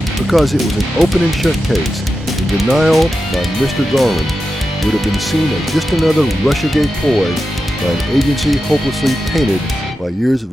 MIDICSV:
0, 0, Header, 1, 5, 480
1, 0, Start_track
1, 0, Tempo, 423131
1, 1635, Time_signature, 4, 2, 24, 8
1, 11873, End_track
2, 0, Start_track
2, 0, Title_t, "Lead electric guitar"
2, 0, Program_c, 0, 29
2, 3545, Note_on_c, 0, 77, 104
2, 3775, Note_off_c, 0, 77, 0
2, 3779, Note_on_c, 0, 75, 105
2, 4188, Note_off_c, 0, 75, 0
2, 4188, Note_on_c, 0, 74, 105
2, 4341, Note_off_c, 0, 74, 0
2, 4400, Note_on_c, 0, 74, 89
2, 4509, Note_off_c, 0, 74, 0
2, 4509, Note_on_c, 0, 71, 91
2, 5226, Note_off_c, 0, 71, 0
2, 5231, Note_on_c, 0, 74, 101
2, 5468, Note_off_c, 0, 74, 0
2, 5472, Note_on_c, 0, 71, 89
2, 5822, Note_off_c, 0, 71, 0
2, 5835, Note_on_c, 0, 71, 87
2, 6322, Note_on_c, 0, 68, 76
2, 6327, Note_off_c, 0, 71, 0
2, 6423, Note_off_c, 0, 68, 0
2, 6423, Note_on_c, 0, 71, 84
2, 7147, Note_off_c, 0, 71, 0
2, 7388, Note_on_c, 0, 77, 103
2, 7631, Note_on_c, 0, 75, 97
2, 7637, Note_off_c, 0, 77, 0
2, 8218, Note_off_c, 0, 75, 0
2, 8222, Note_on_c, 0, 74, 83
2, 8358, Note_off_c, 0, 74, 0
2, 8358, Note_on_c, 0, 72, 85
2, 8838, Note_off_c, 0, 72, 0
2, 8843, Note_on_c, 0, 74, 89
2, 9074, Note_off_c, 0, 74, 0
2, 9079, Note_on_c, 0, 75, 88
2, 10714, Note_off_c, 0, 75, 0
2, 11012, Note_on_c, 0, 79, 79
2, 11229, Note_off_c, 0, 79, 0
2, 11873, End_track
3, 0, Start_track
3, 0, Title_t, "Distorted electric guitar"
3, 0, Program_c, 1, 30
3, 90, Note_on_c, 1, 37, 102
3, 95, Note_on_c, 1, 44, 90
3, 197, Note_off_c, 1, 37, 0
3, 199, Note_off_c, 1, 44, 0
3, 207, Note_on_c, 1, 36, 66
3, 211, Note_on_c, 1, 43, 76
3, 395, Note_off_c, 1, 36, 0
3, 396, Note_off_c, 1, 43, 0
3, 444, Note_on_c, 1, 36, 71
3, 452, Note_on_c, 1, 43, 81
3, 633, Note_off_c, 1, 36, 0
3, 636, Note_off_c, 1, 43, 0
3, 681, Note_on_c, 1, 36, 70
3, 686, Note_on_c, 1, 43, 72
3, 785, Note_off_c, 1, 36, 0
3, 791, Note_off_c, 1, 43, 0
3, 799, Note_on_c, 1, 36, 68
3, 805, Note_on_c, 1, 43, 71
3, 906, Note_off_c, 1, 36, 0
3, 908, Note_off_c, 1, 43, 0
3, 919, Note_on_c, 1, 36, 93
3, 922, Note_on_c, 1, 43, 107
3, 927, Note_on_c, 1, 48, 111
3, 1140, Note_off_c, 1, 36, 0
3, 1146, Note_off_c, 1, 43, 0
3, 1153, Note_on_c, 1, 36, 69
3, 1154, Note_off_c, 1, 48, 0
3, 1160, Note_on_c, 1, 43, 76
3, 1255, Note_off_c, 1, 43, 0
3, 1264, Note_off_c, 1, 36, 0
3, 1268, Note_on_c, 1, 43, 83
3, 1277, Note_on_c, 1, 50, 98
3, 1280, Note_on_c, 1, 55, 99
3, 1504, Note_off_c, 1, 43, 0
3, 1508, Note_off_c, 1, 50, 0
3, 1510, Note_off_c, 1, 55, 0
3, 1514, Note_on_c, 1, 36, 62
3, 1518, Note_on_c, 1, 43, 80
3, 1615, Note_off_c, 1, 36, 0
3, 1623, Note_off_c, 1, 43, 0
3, 1629, Note_on_c, 1, 36, 108
3, 1636, Note_on_c, 1, 43, 113
3, 1737, Note_off_c, 1, 36, 0
3, 1737, Note_off_c, 1, 43, 0
3, 1750, Note_on_c, 1, 36, 69
3, 1751, Note_on_c, 1, 43, 82
3, 1860, Note_off_c, 1, 36, 0
3, 1861, Note_off_c, 1, 43, 0
3, 1874, Note_on_c, 1, 36, 63
3, 1874, Note_on_c, 1, 43, 72
3, 1993, Note_off_c, 1, 36, 0
3, 1994, Note_off_c, 1, 43, 0
3, 1998, Note_on_c, 1, 37, 84
3, 2000, Note_on_c, 1, 44, 96
3, 2107, Note_off_c, 1, 37, 0
3, 2107, Note_off_c, 1, 44, 0
3, 2111, Note_on_c, 1, 36, 75
3, 2112, Note_on_c, 1, 43, 74
3, 2304, Note_off_c, 1, 36, 0
3, 2304, Note_off_c, 1, 43, 0
3, 2351, Note_on_c, 1, 36, 62
3, 2355, Note_on_c, 1, 43, 80
3, 2543, Note_off_c, 1, 36, 0
3, 2545, Note_off_c, 1, 43, 0
3, 2591, Note_on_c, 1, 36, 72
3, 2596, Note_on_c, 1, 43, 80
3, 2697, Note_off_c, 1, 36, 0
3, 2699, Note_off_c, 1, 43, 0
3, 2711, Note_on_c, 1, 36, 66
3, 2712, Note_on_c, 1, 43, 72
3, 2815, Note_off_c, 1, 36, 0
3, 2821, Note_off_c, 1, 43, 0
3, 2829, Note_on_c, 1, 36, 92
3, 2835, Note_on_c, 1, 43, 100
3, 2943, Note_off_c, 1, 36, 0
3, 2944, Note_off_c, 1, 43, 0
3, 2949, Note_on_c, 1, 53, 94
3, 2950, Note_on_c, 1, 46, 86
3, 2956, Note_on_c, 1, 58, 89
3, 3182, Note_off_c, 1, 53, 0
3, 3183, Note_off_c, 1, 46, 0
3, 3186, Note_off_c, 1, 58, 0
3, 3188, Note_on_c, 1, 44, 103
3, 3192, Note_on_c, 1, 51, 102
3, 3300, Note_off_c, 1, 44, 0
3, 3304, Note_off_c, 1, 51, 0
3, 3304, Note_on_c, 1, 36, 86
3, 3311, Note_on_c, 1, 43, 93
3, 3313, Note_on_c, 1, 48, 105
3, 3540, Note_off_c, 1, 36, 0
3, 3540, Note_off_c, 1, 43, 0
3, 3544, Note_off_c, 1, 48, 0
3, 3553, Note_on_c, 1, 43, 100
3, 3561, Note_on_c, 1, 50, 92
3, 3566, Note_on_c, 1, 55, 95
3, 3782, Note_off_c, 1, 50, 0
3, 3787, Note_off_c, 1, 43, 0
3, 3791, Note_on_c, 1, 43, 76
3, 3795, Note_off_c, 1, 55, 0
3, 3795, Note_on_c, 1, 50, 90
3, 3799, Note_on_c, 1, 55, 77
3, 4023, Note_off_c, 1, 50, 0
3, 4029, Note_off_c, 1, 43, 0
3, 4033, Note_on_c, 1, 43, 94
3, 4035, Note_off_c, 1, 55, 0
3, 4037, Note_on_c, 1, 50, 102
3, 4039, Note_on_c, 1, 55, 107
3, 4267, Note_off_c, 1, 50, 0
3, 4271, Note_off_c, 1, 43, 0
3, 4276, Note_on_c, 1, 43, 80
3, 4280, Note_off_c, 1, 55, 0
3, 4280, Note_on_c, 1, 50, 88
3, 4284, Note_on_c, 1, 55, 86
3, 4497, Note_off_c, 1, 43, 0
3, 4504, Note_off_c, 1, 50, 0
3, 4509, Note_off_c, 1, 55, 0
3, 4511, Note_on_c, 1, 43, 93
3, 4518, Note_on_c, 1, 50, 99
3, 4523, Note_on_c, 1, 55, 111
3, 4739, Note_off_c, 1, 43, 0
3, 4743, Note_off_c, 1, 50, 0
3, 4747, Note_off_c, 1, 55, 0
3, 4753, Note_on_c, 1, 43, 76
3, 4757, Note_on_c, 1, 50, 89
3, 4761, Note_on_c, 1, 55, 82
3, 4974, Note_off_c, 1, 43, 0
3, 4983, Note_off_c, 1, 50, 0
3, 4985, Note_off_c, 1, 55, 0
3, 4988, Note_on_c, 1, 43, 83
3, 4996, Note_on_c, 1, 50, 85
3, 4998, Note_on_c, 1, 55, 94
3, 5214, Note_off_c, 1, 43, 0
3, 5218, Note_off_c, 1, 50, 0
3, 5222, Note_off_c, 1, 55, 0
3, 5228, Note_on_c, 1, 43, 72
3, 5231, Note_on_c, 1, 50, 70
3, 5236, Note_on_c, 1, 55, 81
3, 5457, Note_off_c, 1, 43, 0
3, 5460, Note_off_c, 1, 50, 0
3, 5463, Note_off_c, 1, 55, 0
3, 5470, Note_on_c, 1, 43, 86
3, 5474, Note_on_c, 1, 50, 95
3, 5477, Note_on_c, 1, 55, 95
3, 5695, Note_off_c, 1, 43, 0
3, 5700, Note_off_c, 1, 50, 0
3, 5705, Note_off_c, 1, 55, 0
3, 5709, Note_on_c, 1, 43, 74
3, 5714, Note_on_c, 1, 50, 75
3, 5718, Note_on_c, 1, 55, 88
3, 5932, Note_off_c, 1, 43, 0
3, 5936, Note_off_c, 1, 50, 0
3, 5940, Note_off_c, 1, 55, 0
3, 5946, Note_on_c, 1, 43, 87
3, 5949, Note_on_c, 1, 50, 99
3, 5954, Note_on_c, 1, 55, 100
3, 6175, Note_off_c, 1, 43, 0
3, 6179, Note_off_c, 1, 50, 0
3, 6181, Note_off_c, 1, 55, 0
3, 6188, Note_on_c, 1, 43, 77
3, 6193, Note_on_c, 1, 50, 86
3, 6195, Note_on_c, 1, 55, 81
3, 6419, Note_off_c, 1, 43, 0
3, 6421, Note_off_c, 1, 50, 0
3, 6427, Note_off_c, 1, 55, 0
3, 6432, Note_on_c, 1, 43, 94
3, 6434, Note_on_c, 1, 50, 101
3, 6441, Note_on_c, 1, 55, 102
3, 6664, Note_off_c, 1, 43, 0
3, 6669, Note_off_c, 1, 50, 0
3, 6674, Note_off_c, 1, 55, 0
3, 6678, Note_on_c, 1, 43, 74
3, 6682, Note_on_c, 1, 50, 89
3, 6687, Note_on_c, 1, 55, 86
3, 6903, Note_off_c, 1, 43, 0
3, 6909, Note_off_c, 1, 50, 0
3, 6912, Note_off_c, 1, 55, 0
3, 6917, Note_on_c, 1, 43, 88
3, 6922, Note_on_c, 1, 50, 93
3, 6926, Note_on_c, 1, 55, 83
3, 7140, Note_off_c, 1, 43, 0
3, 7147, Note_off_c, 1, 55, 0
3, 7148, Note_off_c, 1, 50, 0
3, 7153, Note_on_c, 1, 43, 74
3, 7160, Note_on_c, 1, 55, 88
3, 7161, Note_on_c, 1, 50, 78
3, 7377, Note_off_c, 1, 43, 0
3, 7381, Note_off_c, 1, 50, 0
3, 7381, Note_off_c, 1, 55, 0
3, 7392, Note_on_c, 1, 44, 94
3, 7396, Note_on_c, 1, 51, 90
3, 7401, Note_on_c, 1, 56, 99
3, 7632, Note_off_c, 1, 51, 0
3, 7635, Note_off_c, 1, 44, 0
3, 7639, Note_on_c, 1, 44, 73
3, 7645, Note_on_c, 1, 51, 73
3, 7647, Note_off_c, 1, 56, 0
3, 7651, Note_on_c, 1, 56, 81
3, 7869, Note_off_c, 1, 51, 0
3, 7873, Note_off_c, 1, 44, 0
3, 7877, Note_on_c, 1, 44, 89
3, 7882, Note_off_c, 1, 56, 0
3, 7883, Note_on_c, 1, 51, 97
3, 7887, Note_on_c, 1, 56, 98
3, 8104, Note_off_c, 1, 51, 0
3, 8106, Note_off_c, 1, 44, 0
3, 8110, Note_on_c, 1, 44, 80
3, 8114, Note_off_c, 1, 56, 0
3, 8118, Note_on_c, 1, 51, 82
3, 8119, Note_on_c, 1, 56, 92
3, 8338, Note_off_c, 1, 44, 0
3, 8344, Note_off_c, 1, 51, 0
3, 8345, Note_off_c, 1, 56, 0
3, 8351, Note_on_c, 1, 44, 94
3, 8357, Note_on_c, 1, 51, 89
3, 8358, Note_on_c, 1, 56, 103
3, 8577, Note_off_c, 1, 44, 0
3, 8584, Note_off_c, 1, 51, 0
3, 8587, Note_off_c, 1, 56, 0
3, 8591, Note_on_c, 1, 44, 77
3, 8597, Note_on_c, 1, 51, 76
3, 8600, Note_on_c, 1, 56, 85
3, 8822, Note_off_c, 1, 44, 0
3, 8827, Note_off_c, 1, 51, 0
3, 8827, Note_off_c, 1, 56, 0
3, 8835, Note_on_c, 1, 44, 83
3, 8841, Note_on_c, 1, 51, 89
3, 8841, Note_on_c, 1, 56, 85
3, 9067, Note_off_c, 1, 44, 0
3, 9073, Note_off_c, 1, 51, 0
3, 9074, Note_off_c, 1, 56, 0
3, 9081, Note_on_c, 1, 44, 74
3, 9087, Note_on_c, 1, 51, 73
3, 9088, Note_on_c, 1, 56, 80
3, 9300, Note_off_c, 1, 44, 0
3, 9309, Note_off_c, 1, 51, 0
3, 9312, Note_off_c, 1, 56, 0
3, 9313, Note_on_c, 1, 44, 86
3, 9323, Note_on_c, 1, 51, 87
3, 9325, Note_on_c, 1, 56, 103
3, 9542, Note_off_c, 1, 44, 0
3, 9545, Note_off_c, 1, 51, 0
3, 9548, Note_off_c, 1, 56, 0
3, 9555, Note_on_c, 1, 44, 74
3, 9559, Note_on_c, 1, 51, 75
3, 9562, Note_on_c, 1, 56, 84
3, 9783, Note_off_c, 1, 44, 0
3, 9788, Note_off_c, 1, 51, 0
3, 9791, Note_off_c, 1, 56, 0
3, 9797, Note_on_c, 1, 44, 78
3, 9801, Note_on_c, 1, 51, 84
3, 9804, Note_on_c, 1, 56, 92
3, 10023, Note_off_c, 1, 44, 0
3, 10029, Note_off_c, 1, 51, 0
3, 10033, Note_off_c, 1, 56, 0
3, 10037, Note_on_c, 1, 44, 74
3, 10043, Note_on_c, 1, 51, 75
3, 10046, Note_on_c, 1, 56, 91
3, 10263, Note_off_c, 1, 44, 0
3, 10270, Note_off_c, 1, 51, 0
3, 10275, Note_off_c, 1, 56, 0
3, 10277, Note_on_c, 1, 44, 87
3, 10283, Note_on_c, 1, 51, 92
3, 10288, Note_on_c, 1, 56, 93
3, 10507, Note_off_c, 1, 44, 0
3, 10509, Note_off_c, 1, 51, 0
3, 10517, Note_off_c, 1, 56, 0
3, 10520, Note_on_c, 1, 44, 74
3, 10523, Note_on_c, 1, 51, 79
3, 10530, Note_on_c, 1, 56, 71
3, 10742, Note_off_c, 1, 44, 0
3, 10750, Note_off_c, 1, 51, 0
3, 10755, Note_off_c, 1, 56, 0
3, 10756, Note_on_c, 1, 44, 74
3, 10763, Note_on_c, 1, 51, 79
3, 10768, Note_on_c, 1, 56, 85
3, 10997, Note_off_c, 1, 44, 0
3, 11000, Note_off_c, 1, 51, 0
3, 11003, Note_off_c, 1, 56, 0
3, 11004, Note_on_c, 1, 36, 76
3, 11015, Note_on_c, 1, 43, 86
3, 11021, Note_on_c, 1, 48, 88
3, 11193, Note_off_c, 1, 36, 0
3, 11198, Note_off_c, 1, 43, 0
3, 11201, Note_off_c, 1, 48, 0
3, 11873, End_track
4, 0, Start_track
4, 0, Title_t, "Picked electric bass"
4, 0, Program_c, 2, 34
4, 73, Note_on_c, 2, 25, 107
4, 187, Note_off_c, 2, 25, 0
4, 199, Note_on_c, 2, 24, 89
4, 421, Note_off_c, 2, 24, 0
4, 435, Note_on_c, 2, 24, 80
4, 659, Note_off_c, 2, 24, 0
4, 668, Note_on_c, 2, 24, 85
4, 784, Note_off_c, 2, 24, 0
4, 795, Note_on_c, 2, 24, 88
4, 904, Note_off_c, 2, 24, 0
4, 911, Note_on_c, 2, 24, 89
4, 1136, Note_off_c, 2, 24, 0
4, 1146, Note_on_c, 2, 24, 84
4, 1262, Note_off_c, 2, 24, 0
4, 1268, Note_on_c, 2, 31, 97
4, 1494, Note_off_c, 2, 31, 0
4, 1513, Note_on_c, 2, 24, 77
4, 1625, Note_off_c, 2, 24, 0
4, 1630, Note_on_c, 2, 24, 91
4, 1744, Note_off_c, 2, 24, 0
4, 1752, Note_on_c, 2, 24, 87
4, 1861, Note_off_c, 2, 24, 0
4, 1868, Note_on_c, 2, 24, 87
4, 1979, Note_off_c, 2, 24, 0
4, 1986, Note_on_c, 2, 25, 101
4, 2101, Note_off_c, 2, 25, 0
4, 2108, Note_on_c, 2, 24, 87
4, 2333, Note_off_c, 2, 24, 0
4, 2347, Note_on_c, 2, 24, 77
4, 2572, Note_off_c, 2, 24, 0
4, 2592, Note_on_c, 2, 24, 89
4, 2697, Note_off_c, 2, 24, 0
4, 2704, Note_on_c, 2, 24, 84
4, 2819, Note_off_c, 2, 24, 0
4, 2825, Note_on_c, 2, 24, 90
4, 2939, Note_off_c, 2, 24, 0
4, 2949, Note_on_c, 2, 34, 93
4, 3173, Note_off_c, 2, 34, 0
4, 3180, Note_on_c, 2, 32, 98
4, 3296, Note_off_c, 2, 32, 0
4, 3309, Note_on_c, 2, 24, 97
4, 3533, Note_off_c, 2, 24, 0
4, 3546, Note_on_c, 2, 31, 85
4, 3749, Note_off_c, 2, 31, 0
4, 3789, Note_on_c, 2, 31, 85
4, 3992, Note_off_c, 2, 31, 0
4, 4042, Note_on_c, 2, 31, 89
4, 4238, Note_off_c, 2, 31, 0
4, 4279, Note_on_c, 2, 31, 86
4, 4477, Note_off_c, 2, 31, 0
4, 4526, Note_on_c, 2, 31, 93
4, 4721, Note_off_c, 2, 31, 0
4, 4745, Note_on_c, 2, 31, 82
4, 4949, Note_off_c, 2, 31, 0
4, 4999, Note_on_c, 2, 31, 85
4, 5197, Note_off_c, 2, 31, 0
4, 5233, Note_on_c, 2, 31, 82
4, 5433, Note_off_c, 2, 31, 0
4, 5477, Note_on_c, 2, 31, 90
4, 5676, Note_off_c, 2, 31, 0
4, 5713, Note_on_c, 2, 31, 89
4, 5913, Note_off_c, 2, 31, 0
4, 5958, Note_on_c, 2, 31, 83
4, 6157, Note_off_c, 2, 31, 0
4, 6195, Note_on_c, 2, 31, 79
4, 6395, Note_off_c, 2, 31, 0
4, 6432, Note_on_c, 2, 31, 92
4, 6633, Note_off_c, 2, 31, 0
4, 6677, Note_on_c, 2, 31, 83
4, 6876, Note_off_c, 2, 31, 0
4, 6917, Note_on_c, 2, 31, 91
4, 7117, Note_off_c, 2, 31, 0
4, 7154, Note_on_c, 2, 31, 92
4, 7354, Note_off_c, 2, 31, 0
4, 7398, Note_on_c, 2, 32, 93
4, 7597, Note_off_c, 2, 32, 0
4, 7633, Note_on_c, 2, 32, 92
4, 7835, Note_off_c, 2, 32, 0
4, 7887, Note_on_c, 2, 32, 88
4, 8082, Note_off_c, 2, 32, 0
4, 8116, Note_on_c, 2, 32, 79
4, 8317, Note_off_c, 2, 32, 0
4, 8356, Note_on_c, 2, 32, 88
4, 8557, Note_off_c, 2, 32, 0
4, 8592, Note_on_c, 2, 32, 80
4, 8794, Note_off_c, 2, 32, 0
4, 8839, Note_on_c, 2, 32, 83
4, 9039, Note_off_c, 2, 32, 0
4, 9080, Note_on_c, 2, 32, 84
4, 9280, Note_off_c, 2, 32, 0
4, 9317, Note_on_c, 2, 32, 78
4, 9518, Note_off_c, 2, 32, 0
4, 9559, Note_on_c, 2, 32, 81
4, 9759, Note_off_c, 2, 32, 0
4, 9808, Note_on_c, 2, 32, 82
4, 10005, Note_off_c, 2, 32, 0
4, 10043, Note_on_c, 2, 32, 76
4, 10242, Note_off_c, 2, 32, 0
4, 10284, Note_on_c, 2, 32, 86
4, 10483, Note_off_c, 2, 32, 0
4, 10520, Note_on_c, 2, 32, 74
4, 10721, Note_off_c, 2, 32, 0
4, 10766, Note_on_c, 2, 32, 76
4, 10964, Note_off_c, 2, 32, 0
4, 11002, Note_on_c, 2, 24, 91
4, 11223, Note_off_c, 2, 24, 0
4, 11873, End_track
5, 0, Start_track
5, 0, Title_t, "Drums"
5, 78, Note_on_c, 9, 36, 88
5, 191, Note_off_c, 9, 36, 0
5, 194, Note_on_c, 9, 49, 67
5, 197, Note_on_c, 9, 36, 91
5, 307, Note_off_c, 9, 49, 0
5, 310, Note_off_c, 9, 36, 0
5, 436, Note_on_c, 9, 36, 101
5, 550, Note_off_c, 9, 36, 0
5, 671, Note_on_c, 9, 49, 71
5, 681, Note_on_c, 9, 38, 102
5, 784, Note_off_c, 9, 49, 0
5, 794, Note_on_c, 9, 36, 88
5, 795, Note_off_c, 9, 38, 0
5, 908, Note_off_c, 9, 36, 0
5, 913, Note_on_c, 9, 36, 80
5, 1026, Note_off_c, 9, 36, 0
5, 1147, Note_on_c, 9, 49, 67
5, 1151, Note_on_c, 9, 36, 95
5, 1261, Note_off_c, 9, 49, 0
5, 1265, Note_off_c, 9, 36, 0
5, 1271, Note_on_c, 9, 36, 88
5, 1385, Note_off_c, 9, 36, 0
5, 1511, Note_on_c, 9, 36, 99
5, 1624, Note_on_c, 9, 49, 68
5, 1625, Note_off_c, 9, 36, 0
5, 1629, Note_on_c, 9, 36, 95
5, 1738, Note_off_c, 9, 49, 0
5, 1743, Note_off_c, 9, 36, 0
5, 1749, Note_on_c, 9, 36, 90
5, 1863, Note_off_c, 9, 36, 0
5, 1868, Note_on_c, 9, 36, 82
5, 1982, Note_off_c, 9, 36, 0
5, 1989, Note_on_c, 9, 36, 89
5, 2102, Note_off_c, 9, 36, 0
5, 2107, Note_on_c, 9, 49, 64
5, 2109, Note_on_c, 9, 36, 93
5, 2220, Note_off_c, 9, 49, 0
5, 2222, Note_off_c, 9, 36, 0
5, 2348, Note_on_c, 9, 36, 90
5, 2461, Note_off_c, 9, 36, 0
5, 2577, Note_on_c, 9, 49, 60
5, 2587, Note_on_c, 9, 38, 110
5, 2691, Note_off_c, 9, 49, 0
5, 2701, Note_off_c, 9, 38, 0
5, 2705, Note_on_c, 9, 36, 93
5, 2819, Note_off_c, 9, 36, 0
5, 2827, Note_on_c, 9, 36, 80
5, 2941, Note_off_c, 9, 36, 0
5, 2948, Note_on_c, 9, 36, 95
5, 3062, Note_off_c, 9, 36, 0
5, 3065, Note_on_c, 9, 49, 65
5, 3179, Note_off_c, 9, 49, 0
5, 3314, Note_on_c, 9, 38, 67
5, 3427, Note_off_c, 9, 38, 0
5, 3427, Note_on_c, 9, 36, 103
5, 3541, Note_off_c, 9, 36, 0
5, 3547, Note_on_c, 9, 46, 58
5, 3548, Note_on_c, 9, 36, 97
5, 3660, Note_off_c, 9, 46, 0
5, 3662, Note_off_c, 9, 36, 0
5, 3788, Note_on_c, 9, 36, 80
5, 3902, Note_off_c, 9, 36, 0
5, 3907, Note_on_c, 9, 36, 83
5, 4020, Note_off_c, 9, 36, 0
5, 4022, Note_on_c, 9, 46, 52
5, 4135, Note_off_c, 9, 46, 0
5, 4500, Note_on_c, 9, 46, 54
5, 4510, Note_on_c, 9, 38, 102
5, 4614, Note_off_c, 9, 46, 0
5, 4624, Note_off_c, 9, 38, 0
5, 4749, Note_on_c, 9, 36, 70
5, 4863, Note_off_c, 9, 36, 0
5, 4872, Note_on_c, 9, 36, 85
5, 4985, Note_off_c, 9, 36, 0
5, 4993, Note_on_c, 9, 46, 54
5, 5106, Note_off_c, 9, 46, 0
5, 5233, Note_on_c, 9, 36, 89
5, 5346, Note_off_c, 9, 36, 0
5, 5474, Note_on_c, 9, 36, 106
5, 5475, Note_on_c, 9, 46, 54
5, 5587, Note_off_c, 9, 36, 0
5, 5588, Note_off_c, 9, 46, 0
5, 5714, Note_on_c, 9, 36, 80
5, 5828, Note_off_c, 9, 36, 0
5, 5834, Note_on_c, 9, 36, 81
5, 5948, Note_off_c, 9, 36, 0
5, 5956, Note_on_c, 9, 46, 53
5, 6069, Note_off_c, 9, 46, 0
5, 6433, Note_on_c, 9, 46, 47
5, 6444, Note_on_c, 9, 38, 101
5, 6547, Note_off_c, 9, 46, 0
5, 6557, Note_off_c, 9, 38, 0
5, 6675, Note_on_c, 9, 36, 75
5, 6788, Note_off_c, 9, 36, 0
5, 6795, Note_on_c, 9, 36, 82
5, 6908, Note_off_c, 9, 36, 0
5, 6919, Note_on_c, 9, 46, 52
5, 7033, Note_off_c, 9, 46, 0
5, 7156, Note_on_c, 9, 36, 80
5, 7269, Note_off_c, 9, 36, 0
5, 7392, Note_on_c, 9, 46, 50
5, 7395, Note_on_c, 9, 36, 104
5, 7505, Note_off_c, 9, 46, 0
5, 7509, Note_off_c, 9, 36, 0
5, 7635, Note_on_c, 9, 36, 72
5, 7749, Note_off_c, 9, 36, 0
5, 7755, Note_on_c, 9, 36, 79
5, 7868, Note_off_c, 9, 36, 0
5, 7876, Note_on_c, 9, 46, 52
5, 7989, Note_off_c, 9, 46, 0
5, 8353, Note_on_c, 9, 46, 50
5, 8363, Note_on_c, 9, 38, 97
5, 8466, Note_off_c, 9, 46, 0
5, 8476, Note_off_c, 9, 38, 0
5, 8596, Note_on_c, 9, 36, 71
5, 8709, Note_off_c, 9, 36, 0
5, 8715, Note_on_c, 9, 36, 85
5, 8829, Note_off_c, 9, 36, 0
5, 8830, Note_on_c, 9, 46, 55
5, 8944, Note_off_c, 9, 46, 0
5, 9077, Note_on_c, 9, 36, 85
5, 9191, Note_off_c, 9, 36, 0
5, 9314, Note_on_c, 9, 46, 51
5, 9318, Note_on_c, 9, 36, 102
5, 9427, Note_off_c, 9, 46, 0
5, 9432, Note_off_c, 9, 36, 0
5, 9559, Note_on_c, 9, 36, 72
5, 9673, Note_off_c, 9, 36, 0
5, 9678, Note_on_c, 9, 36, 79
5, 9792, Note_off_c, 9, 36, 0
5, 9795, Note_on_c, 9, 46, 52
5, 9908, Note_off_c, 9, 46, 0
5, 10277, Note_on_c, 9, 46, 47
5, 10287, Note_on_c, 9, 38, 97
5, 10390, Note_off_c, 9, 46, 0
5, 10401, Note_off_c, 9, 38, 0
5, 10521, Note_on_c, 9, 36, 72
5, 10634, Note_off_c, 9, 36, 0
5, 10641, Note_on_c, 9, 36, 75
5, 10754, Note_off_c, 9, 36, 0
5, 10759, Note_on_c, 9, 46, 48
5, 10872, Note_off_c, 9, 46, 0
5, 10997, Note_on_c, 9, 57, 77
5, 11002, Note_on_c, 9, 36, 98
5, 11111, Note_off_c, 9, 57, 0
5, 11116, Note_off_c, 9, 36, 0
5, 11873, End_track
0, 0, End_of_file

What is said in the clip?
because it was an open and shut case, and denial by Mr. Garland would have been seen as just another Russiagate ploy by an agency hopelessly tainted by years of